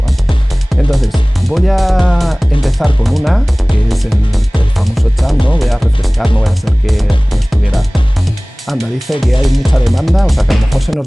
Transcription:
0.08 C#2, open hi-hat, ride
0.18 F#1, closed hi-hat
0.29 kick, snare, closed hi-hat, ride
0.50 F#1, open hi-hat, ride
0.61 closed hi-hat, ride
0.72 kick, closed hi-hat, ride
0.82 snare
0.93 F#1, open hi-hat, ride
1.04 closed hi-hat
1.14 kick, snare, closed hi-hat, ride
1.25 snare
1.35 F#2, open hi-hat
1.46 closed hi-hat
1.57 kick, closed hi-hat, ride
1.78 F#1, open hi-hat, ride
1.89 F#1, closed hi-hat
1.99 kick, snare, closed hi-hat, ride
2.10 snare
2.20 F#1, open hi-hat, ride
2.31 closed hi-hat
2.42 kick, closed hi-hat, ride
2.53 snare
2.63 F#1, open hi-hat, ride
2.74 closed hi-hat, ride
2.84 kick, snare, closed hi-hat, ride
2.95 snare
3.06 F#2, open hi-hat, ride
3.16 closed hi-hat
3.27 kick, closed hi-hat, ride
3.48 C#2, open hi-hat, ride
3.59 F#1, closed hi-hat
3.69 kick, snare, closed hi-hat, ride
3.91 F#1, open hi-hat, ride
4.01 closed hi-hat, ride
4.12 kick, closed hi-hat, ride
4.22 snare
4.33 F#1, open hi-hat, ride
4.44 closed hi-hat
4.54 kick, snare, closed hi-hat, ride
4.66 snare
4.75 F#2, open hi-hat
4.87 closed hi-hat
4.97 kick, closed hi-hat, ride
5.18 C#2, open hi-hat, ride
5.29 F#1, closed hi-hat
5.40 kick, snare, closed hi-hat, ride
5.51 snare
5.61 F#1, open hi-hat, ride
5.72 closed hi-hat
5.82 kick, closed hi-hat, ride
5.93 snare
6.03 F#1, open hi-hat, ride
6.14 closed hi-hat, ride
6.25 kick, snare, closed hi-hat, ride
6.35 snare
6.46 F#2, open hi-hat, ride
6.57 closed hi-hat
6.67 kick, closed hi-hat, ride
6.88 C#2, open hi-hat, ride
6.99 F#1, closed hi-hat
7.10 kick, snare, closed hi-hat, ride
7.31 F#1, open hi-hat, ride
7.41 closed hi-hat, ride
7.52 kick, closed hi-hat, ride
7.64 snare
7.73 F#1, open hi-hat, mid tom, ride
7.84 closed hi-hat
7.95 kick, snare, closed hi-hat, ride
8.06 snare
8.16 F#2, open hi-hat
8.27 closed hi-hat, mid tom
8.37 closed hi-hat, ride
8.58 open hi-hat, ride
8.70 closed hi-hat
8.80 closed hi-hat, ride
9.01 open hi-hat, ride
9.12 snare, closed hi-hat
9.23 kick, closed hi-hat, ride, crash
9.33 snare, closed hi-hat
9.43 F#1, open hi-hat, ride
9.54 closed hi-hat, ride
9.65 kick, snare, closed hi-hat, ride
9.76 snare, closed hi-hat
9.86 F#2, open hi-hat, ride
9.97 closed hi-hat
10.08 kick, closed hi-hat, ride
10.19 closed hi-hat
10.29 C#2, open hi-hat, ride
10.40 F#1, closed hi-hat
10.50 kick, snare, closed hi-hat, ride
10.61 closed hi-hat
10.72 F#1, open hi-hat, ride
10.82 closed hi-hat, ride

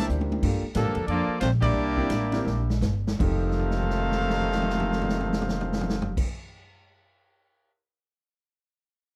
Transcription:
Already playing: A#2 E3 G3 A#3 D4 G4
0.00 E4 G4 C5
0.09 D2, hi-hat pedal, high tom
0.21 high tom
0.32 high tom
0.43 G2 A#3 D4 F4 G4 A4, kick, crash
0.62 muted upright bass stroke
0.74 A2 D3 F3 A#3 D4 F4 G4 A4 A#4, kick, snare, hi-hat pedal, ride
0.86 G2
0.95 F2, ride
1.07 F2 F3 A#3 D4 F4 A4 D5, kick, ride
1.28 muted upright bass stroke
1.40 A#1 A3 C4 D4 F4 C5, kick, snare, hi-hat pedal, ride
1.61 G3 A#3 D4 E4 G4 D5, kick, crash
1.74 C2
1.97 C4 D4 E4 G4 A#4, kick
2.10 A1, kick, snare, hi-hat pedal, ride
2.32 C4 D4 E4 G4 A#4, snare, ride
2.45 A#1, snare
2.70 snare
2.81 G1, snare, hi-hat pedal
3.07 snare
3.19 F1 F2 C3 D#3 F3 A3 D#4 G4 A4 C5 F5, kick, crash
3.44 floor tom
3.51 snare
3.59 floor tom
3.71 snare
3.82 floor tom
3.90 snare
3.99 floor tom
4.11 snare
4.22 floor tom
4.30 snare
4.40 floor tom
4.52 snare
4.62 floor tom
4.70 snare
4.79 floor tom
4.92 snare
5.01 floor tom
5.09 snare
5.20 floor tom
5.33 snare
5.42 floor tom
5.49 snare
5.61 floor tom
5.73 snare
5.81 floor tom
5.89 snare
6.02 floor tom
6.17 kick, crash

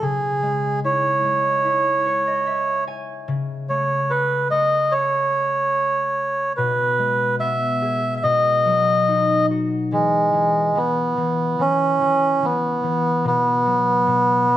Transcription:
Already playing: D#4 F#4
0.01 C#3 G#4
0.42 G#3
0.84 E4 C#5
1.24 G#3
1.65 E4
2.06 C#5
2.27 D#5
2.47 E5
2.87 G#5
3.28 C#3
3.69 A3 C#5
4.10 A4 B4
4.51 A3 D#5
4.92 A4 C#5
6.57 B2 B4
6.99 G#3
7.40 B3 E5
7.82 G#4
8.16 E5
8.23 B2 D#5
8.66 F#3
9.08 D#4
9.50 F#4
9.92 E3 G#3
10.33 E3
10.75 E3 B3
11.17 E3
11.59 E3 C#4
12.01 E3
12.42 E3 B3
12.83 E3
13.24 B2 B3
13.65 F#3
14.07 B2
14.48 F#3

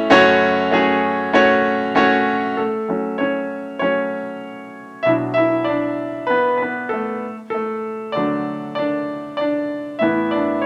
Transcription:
Already playing: A3 C#4 E4 C#5
0.10 F#2 C#3 A3 C#4 F#4 C#5
0.71 A3 C#4 F#4 G#4
1.33 A3 C#4 F#4 C#5
1.95 A3 C#4 F#4 C#5
2.57 A3 A4
2.88 F#3 A3 C#4
3.18 C#4 C#5
3.79 F#3 A3 C#4 C#5
5.03 B2 F#3 D4 E4 E5
5.34 E4 E5
5.64 D5
5.69 D4
6.27 B3 B4
6.58 B4
6.62 B3
6.89 A4
6.94 A3
7.50 A4
7.54 A3
8.12 D3 F#3 D5
8.17 A3 D4
8.75 D4 D5
9.37 D5
9.41 D4
9.99 A2 E3 B3 E4 E5
10.31 D4 D5
10.61 C#5

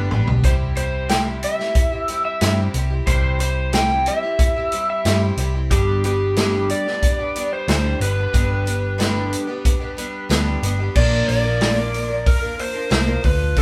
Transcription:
Already playing: G2 D3 G3 B3 D4 G4
0.11 A1 G3 B3 D4 G4, mid tom
0.27 B1 G3 B3 D4 G4, floor tom
0.43 C2 C3 G3 C4 E4 G4 C5, kick, closed hi-hat
0.75 G3 C4 E4 G4 C5, closed hi-hat
1.09 C3 G3 C4 E4 G4 G5, snare, closed hi-hat
1.43 E5, closed hi-hat
1.59 C4 E4 G4, snare
1.75 kick, closed hi-hat
1.92 C4 E4 G4
2.08 G3 C4 E4, closed hi-hat
2.12 G4
2.25 E5
2.41 G2 C3 G3 C4 E4 G4, snare, closed hi-hat
2.74 C2 G3 C4 E4 G4, closed hi-hat
2.90 C4 E4 G4
3.06 C2 C3 G3 C4 E4 G4 C5, kick, closed hi-hat
3.39 G3 C4 E4 G4 C5, closed hi-hat
3.72 C3 G3 C4 E4 G4 G5, snare, closed hi-hat
4.06 E5, closed hi-hat
4.23 C4 E4 G4
4.39 kick, closed hi-hat
4.56 C4 E4 G4
4.72 G3 C4 E4, closed hi-hat
4.76 G4
4.90 E5
5.05 G2 C3 G3 C4 E4 G4, snare, closed hi-hat
5.37 C2 G3 C4 E4 G4, closed hi-hat
5.54 C4 E4 G4
5.70 G1 G2 D3 G3 B3 D4 G4, kick, closed hi-hat
6.04 G3 B3 D4 G4, closed hi-hat
6.36 G2 D3 G3 B3 D4 G4, snare, closed hi-hat
6.69 D5, closed hi-hat
6.86 G3 B3 D4 G4, snare
7.03 kick, closed hi-hat
7.19 G3 B3 D4 G4
7.35 G3 B3 D4 G4, closed hi-hat
7.53 C5
7.68 D2 G2 D3 G3 D4 G4 C5, snare, closed hi-hat
8.00 G1 G3 B3 D4 G4 B4, closed hi-hat
8.18 G3 B3 D4 G4
8.33 G1 G2 D3 G3 B3 D4 G4, kick, closed hi-hat
8.65 G3 B3 D4 G4, closed hi-hat
8.98 G2 D3 G3 B3 D4 G4, snare, closed hi-hat
9.33 closed hi-hat
9.47 G3 B3 D4 G4
9.65 kick, closed hi-hat
9.80 G3 B3 D4 G4
9.97 G3 B3 D4 G4, closed hi-hat
10.29 D2 G2 D3 G3 B3 D4 G4, snare, closed hi-hat
10.63 G1 G3 B3 D4 G4, closed hi-hat
10.79 G3 B3 D4 G4
10.95 A#1 A#2 D3 F3 A#3 D4 A#4 D5, kick, crash
11.28 A#1 D5, open hi-hat
11.45 F3 A#3 D4 A#4
11.61 A#2 D3 F3 A#3 D4 A#4, snare, open hi-hat
11.78 F3 A#3 D4 A#4
11.93 F3 A#3 D4 A#4, open hi-hat
12.09 A#3 D4 A#4
12.13 F3
12.26 A#4, kick, open hi-hat
12.41 F3 A#3 D4 A#4
12.57 F3 A#3 D4 A#4 C5, open hi-hat
12.73 F3 A#3 D4 A#4
12.89 C2 A#2 D3 F3 A#3 D4 A#4 C5, snare, open hi-hat
13.06 F3 A#3 D4 A#4
13.21 D2 F3 D4 F4 A4, kick, open hi-hat
13.25 B4
13.56 D3 F3 D4 F4 A4, kick, open hi-hat

